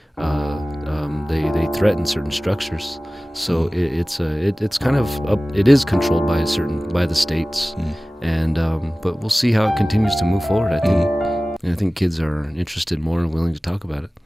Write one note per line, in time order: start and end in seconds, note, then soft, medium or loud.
0.17 1.38 D2 soft
1.42 4.77 A3 soft
1.42 4.77 D4 soft
1.42 4.77 F4 soft
4.82 5.89 D2 medium
5.92 9.65 A3 soft
5.92 9.65 D4 soft
5.92 9.65 F4 medium
9.65 10.82 D2 soft
9.65 10.07 G5 medium
10.04 10.46 F5 medium
10.44 10.84 E5 medium
10.82 11.56 A3 soft
10.82 11.56 D4 soft
10.82 11.56 F4 soft
10.82 11.23 D5 medium
11.21 11.56 F5 medium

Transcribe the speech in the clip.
uh, um, they they threaten certain structures. So it, it's a it, it's kind of up. It is controlled by a certain by the states, and um, but we'll see how it continues to move forward. I think I think kids are interested more and willing to talk about it.